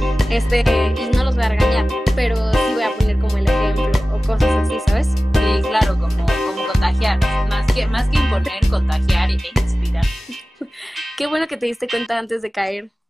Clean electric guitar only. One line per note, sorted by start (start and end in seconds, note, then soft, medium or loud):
0.02 0.09 D#4 soft
0.02 0.09 G4 medium
0.02 0.09 C5 medium
0.67 0.81 D#4 medium
0.67 0.82 G4 medium
0.67 0.82 C5 medium
0.97 1.04 D#4 medium
0.97 1.03 G4 medium
0.97 1.03 C5 medium
1.61 1.75 D#4 medium
1.61 1.75 G4 medium
1.61 1.75 C5 medium
1.90 1.97 D#4 soft
1.90 1.97 G4 medium
1.90 1.97 C5 medium
2.55 2.69 D#4 medium
2.55 2.69 G4 medium
2.55 2.70 C5 medium
2.84 2.91 D#4 soft
2.84 2.91 G4 medium
2.84 2.90 C5 medium
3.48 3.62 D#4 medium
3.48 3.63 G4 medium
3.48 3.63 C5 medium
3.78 3.84 D#4 soft
3.78 3.84 G4 medium
3.78 3.84 C5 medium
4.41 4.56 D#4 medium
4.41 4.56 G4 medium
4.41 4.56 C5 medium
4.70 4.77 D#4 soft
4.70 4.77 G4 medium
4.70 4.77 C5 medium
5.35 5.50 D#4 medium
5.35 5.50 G4 medium
5.35 5.50 C5 medium
5.64 5.71 D#4 soft
5.64 5.71 G4 medium
5.64 5.71 C5 medium
6.28 6.43 D#4 medium
6.28 6.43 G4 medium
6.28 6.43 C5 medium
6.57 6.65 D#4 soft
6.57 6.65 G4 soft
6.57 6.64 C5 medium
7.21 7.36 D#4 medium
7.21 7.37 G4 medium
7.21 7.37 C5 medium
7.51 7.58 D#4 soft
7.51 7.58 G4 medium
7.51 7.58 C5 medium
8.15 8.30 D#4 medium
8.15 8.30 G4 medium
8.15 8.30 C5 medium
8.45 8.52 D#4 soft
8.45 8.52 G4 soft
8.45 8.52 C5 medium
9.09 9.24 D#4 medium
9.09 9.24 G4 medium
9.09 9.24 C5 loud
9.39 9.46 D#4 soft
9.39 9.46 G4 medium
9.39 9.45 C5 medium
10.02 10.17 D#4 medium
10.02 10.17 G4 medium
10.02 10.18 C5 medium
10.32 10.39 D#4 soft
10.32 10.39 G4 medium
10.32 10.39 C5 medium
10.95 11.10 D#4 medium
10.95 11.11 G4 medium
10.95 11.11 C5 medium
11.25 11.33 D#4 soft
11.25 11.32 G4 medium
11.25 11.32 C5 medium
11.89 12.04 D#4 medium
11.89 12.04 G4 medium
11.89 12.04 C5 medium